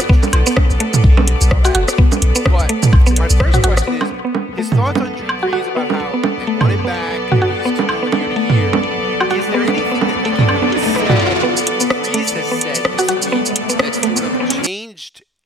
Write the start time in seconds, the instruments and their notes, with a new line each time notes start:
Already playing: string section B3 A4 D5
0.09 synth arpeggio sound B3, kick
0.23 low bongo, shaker
0.33 sub bass B1, closed hi-hat, high woodblock
0.47 synth arpeggio sound B3, shaker
0.56 kick, cross-stick, low bongo
0.70 sub bass B1, shaker
0.80 synth arpeggio sound A3, closed hi-hat
0.94 mid tom, shaker
1.04 sub bass B1, kick
1.17 synth arpeggio sound B3, low bongo
1.27 closed hi-hat
1.41 sub bass B1, shaker
1.51 kick, cross-stick
1.65 synth arpeggio sound F#4, high woodblock, shaker
1.75 sub bass F#1, synth arpeggio sound F#4, closed hi-hat
1.88 cross-stick, shaker
1.98 synth arpeggio sound B3, kick
2.12 low bongo, shaker
2.22 sub bass B1, closed hi-hat
2.36 synth arpeggio sound B3, shaker
2.46 kick, cross-stick, low bongo
2.59 sub bass B1, shaker
2.69 synth arpeggio sound A3, closed hi-hat
2.83 mid tom, shaker
2.93 sub bass B1, kick, high woodblock
3.06 synth arpeggio sound B3, shaker
3.16 closed hi-hat
3.30 sub bass B1, shaker
3.40 kick, cross-stick
3.54 synth arpeggio sound F#4, mid tom, shaker
3.64 sub bass A1, synth arpeggio sound F#4, closed hi-hat
3.77 cross-stick, shaker
3.87 synth arpeggio sound B3, string section B3
4.01 low bongo, high woodblock
4.11 sub bass B1, closed hi-hat
4.25 synth arpeggio sound B3
4.35 low bongo
4.48 sub bass B1
4.53 string section A4
4.58 synth arpeggio sound A3, closed hi-hat
4.72 mid tom
4.82 sub bass B1
4.95 synth arpeggio sound B3, low bongo
5.06 closed hi-hat
5.19 sub bass B1, string section D5
5.29 high woodblock
5.43 synth arpeggio sound F#4
5.53 sub bass F#1, synth arpeggio sound F#4, closed hi-hat
5.76 synth arpeggio sound B3
5.90 low bongo
6.00 sub bass B1, closed hi-hat
6.13 synth arpeggio sound B3
6.24 low bongo
6.37 sub bass B1
6.47 synth arpeggio sound A3, closed hi-hat
6.61 mid tom, high woodblock
6.71 sub bass B1
6.84 synth arpeggio sound B3
6.94 closed hi-hat
7.08 sub bass B1
7.32 synth arpeggio sound F#4, mid tom
7.42 sub bass F#1, synth arpeggio sound F#4, closed hi-hat
7.65 synth arpeggio sound B3, riser
7.79 low bongo
7.89 sub bass B1, closed hi-hat, high woodblock
8.02 synth arpeggio sound B3
8.12 low bongo
8.26 sub bass B1
8.36 synth arpeggio sound A3, closed hi-hat
8.50 mid tom
8.60 sub bass B1
8.73 synth arpeggio sound B3, low bongo
8.83 closed hi-hat
8.97 sub bass B1
9.20 synth arpeggio sound F#4, high woodblock
9.31 sub bass F#1, synth arpeggio sound F#4, closed hi-hat
9.54 synth arpeggio sound B3
9.68 low bongo
9.78 sub bass B1, closed hi-hat
9.91 synth arpeggio sound B3
10.01 low bongo
10.15 sub bass B1
10.25 synth arpeggio sound A3, closed hi-hat
10.39 mid tom
10.49 sub bass B1, high woodblock
10.62 synth arpeggio sound B3
10.72 closed hi-hat
10.86 sub bass B1, synth arpeggio sound A3
10.96 synth arpeggio sound B4
11.09 synth arpeggio sound F#4, mid tom
11.20 sub bass F#1, closed hi-hat
11.43 synth arpeggio sound B3, riser
11.57 shaker
11.67 closed hi-hat
11.80 synth arpeggio sound B3, shaker
11.90 cross-stick
12.04 shaker
12.14 synth arpeggio sound A3, closed hi-hat
12.28 shaker
12.51 synth arpeggio sound B3
12.61 closed hi-hat
12.75 shaker
12.85 cross-stick
12.98 synth arpeggio sound F#4, shaker
13.09 synth arpeggio sound F#4, closed hi-hat
13.22 shaker
13.32 synth arpeggio sound B3
13.46 shaker
13.56 closed hi-hat
13.69 synth arpeggio sound B3, shaker
13.79 cross-stick
13.93 shaker
14.03 synth arpeggio sound A3, closed hi-hat
14.17 shaker
14.40 synth arpeggio sound B3
14.50 closed hi-hat